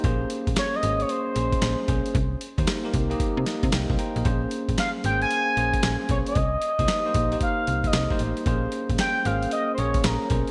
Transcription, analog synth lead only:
X:1
M:4/4
L:1/16
Q:"Swing 16ths" 1/4=114
K:Bbdor
V:1 name="Analog synth lead"
z4 d e2 d c6 z2 | z16 | z4 f2 g a6 z d e- | e8 f3 e3 z2 |
z4 g2 f2 e3/2 c/2 d2 B3 z |]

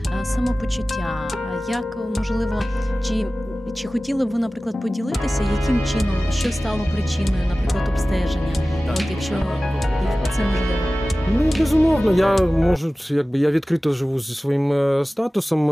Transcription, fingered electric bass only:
X:1
M:6/8
L:1/8
Q:3/8=47
K:G#phr
V:1 name="Fingered electric bass" clef=bass
G,,,4- G,,, F,,, | z6 | [K:C#m] C,,2 E,,2 D,, B,,, | C,,2 D,,2 C,, ^A,,, |
B,,,2 D,,2 C,, D,, |]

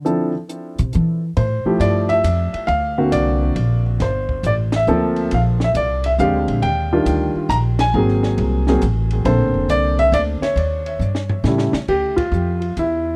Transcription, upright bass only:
X:1
M:3/4
L:1/16
Q:"Swing" 1/4=137
K:Dm
V:1 name="Upright bass" clef=bass
D,2 z4 C,2 E,3 z | [K:F] A,,2 z2 G,,4 F,,2 z2 | D,,4 C,,4 ^A,,,4 | G,,,4 A,,,4 D,,4 |
B,,,4 C,,4 (3F,,2 D,,2 B,,,2 | _E,,4 D,,2 z2 B,,,4 | _A,,,4 C,,4 =A,,,4 | (3B,,,2 A,,,2 F,,,2 C,,4 D,,2 z2 |
_E,,4 G,,4 A,,2 z2 | [K:Dm] D,,4 F,,4 E,,4 |]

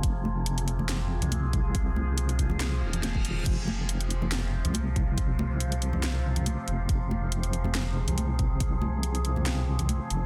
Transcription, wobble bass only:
X:1
M:4/4
L:1/16
Q:"Swing 16ths" 1/4=140
K:Fm
V:1 name="Wobble bass" clef=bass
F,,,8- F,,,3 C,,4- C,,- | C,,8- C,,2 E,,,6 | F,,,8- F,,,3 C,,4- C,,- | C,,12- C,, z F,,,2 |
F,,,8- F,,,3 C,,4- C,,- | C,,12- C,, z F,,,2 |]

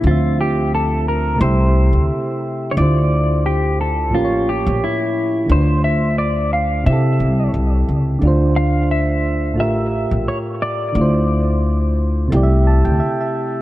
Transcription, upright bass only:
X:1
M:4/4
L:1/16
Q:"Swing 16ths" 1/4=88
K:Dm
V:1 name="Upright bass" clef=bass
D,,8 C,,3 D,, z4 | D,,8 A,,,3 B,,, z4 | D,,8 C,2 C,,2 C,,2 ^C,,2 | D,,8 A,,,3 B,,, z4 |
D,,8 C,,3 D,, z4 |]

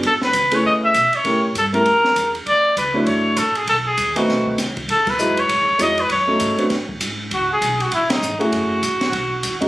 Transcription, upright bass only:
X:1
M:4/4
L:1/8
Q:"Swing" 1/4=198
K:C#m
V:1 name="Upright bass" clef=bass
A,,,2 C,,2 E,,2 B,, z | A,,2 =G,,2 ^E,,2 =E,,2 | =D,,2 C,,2 F,,,2 A,,,2 | B,,,2 D,,2 B,,,2 =C,,2 |
E,,2 F,,2 (3G,, E,, D,, ^E,,2 | F,,2 G,,2 A,,2 G,,2 | C,,2 B,,,2 A,,,2 G,,,2 | F,,,2 A,,,2 B,,,2 D,,2 |]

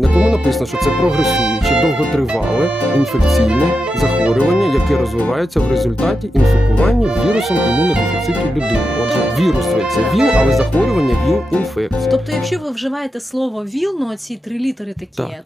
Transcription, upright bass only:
X:1
M:4/4
L:1/8
Q:"Swing" 1/4=152
K:Dm
V:1 name="Upright bass" clef=bass
D,,4 A,,,4 | D,,4 A,,,4 | D,,4 A,,,4 | D,,4 A,,,4 |
G,,,4 D,,4 | G,,,4 D,,4 | D,,4 A,,,4 | D,,4 A,,,4 |]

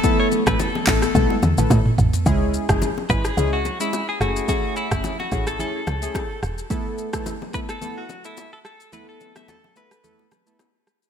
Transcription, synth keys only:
X:1
M:4/4
L:1/16
Q:"Swing 16ths" 1/4=108
K:A
V:1 name="Synth keys"
[A,B,EA]3 [A,B,EA] z2 [A,B,EA]2 [A,B,EA]2 z [A,B,EA] z4 | [G,CEG]3 [G,CEG] z2 [G,CEG]2 [G,CEG]2 z [G,CEG] z2 [A,CEG]2 | [A,CEG]3 [A,CEG] z2 [A,CEG]2 [A,CEG]2 z [A,CEG] z4 | [A,B,EA]3 [A,B,EA] z2 [A,B,EA]2 [A,B,EA]2 z [A,B,EA] z4 |
[A,B,EA]3 [A,B,EA] z2 [A,B,EA]2 [A,B,EA]2 z [A,B,EA] z4 |]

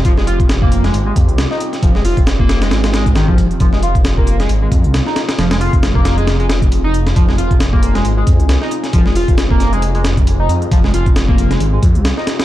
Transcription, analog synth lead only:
X:1
M:4/4
L:1/16
Q:"Swing 16ths" 1/4=135
K:Fm
V:1 name="Analog synth lead" clef=bass
F, A, F z2 B,2 A, z A, z3 E z2 | F, A, F z2 B,2 A, z A, A, z E, F, z2 | F, A, F z2 B,2 A, z A, z3 E z2 | F, A, F z2 B,2 A, z A, z3 E z2 |
F, A, F z2 B,2 A, z A, z3 E z2 | F, A, F z2 B,2 A, z A, z3 E z2 | F, A, F z2 B,2 A, z A, z3 E z2 |]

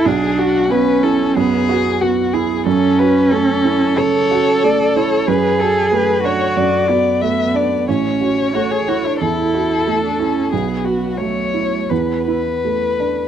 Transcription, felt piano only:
X:1
M:4/4
L:1/8
Q:1/4=92
K:A
V:1 name="Felt piano"
B,,, F B, E F,, F B, E | F,, F A, E C, F A, E | F,, F A, D F,, F A, D | A,,, F A, E E,, F A, E |
B,,, F F, E E,, E A, D |]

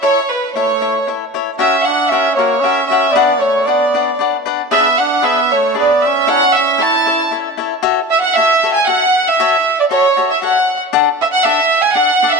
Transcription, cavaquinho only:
X:1
M:3/4
L:1/8
Q:1/4=116
K:A
V:1 name="Cavaquinho"
[EAce] z [EAce] [EAce] [EAce] [EAce] | [F^Acf] z [FAcf] [FAcf] [FAcf] [FAcf] | [DBdf] z [DBdf] [DBdf] [DBdf] [DBdf] | [DGBe] z [DGBe] z [DGBe] z |
[EAce] z [EAce] [EAce] [EAce] [EAce] | [K:F#m] [FAce] z [FAce] [FAce] [FAce] z | [FAce] z [FAce] [FAce] [FAce] z | [DAdf] z [DAdf] z [DAdf] [DAdf] |]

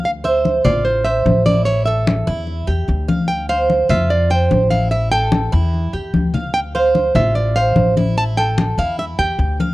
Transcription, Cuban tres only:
X:1
M:4/4
L:1/8
Q:1/4=148
K:Dm
V:1 name="Cuban tres"
z c2 F2 c2 E | E A2 E2 G2 f- | f c2 F2 c2 E | E A2 E2 G2 f- |
f c2 F2 c2 E | E A2 E2 G2 f |]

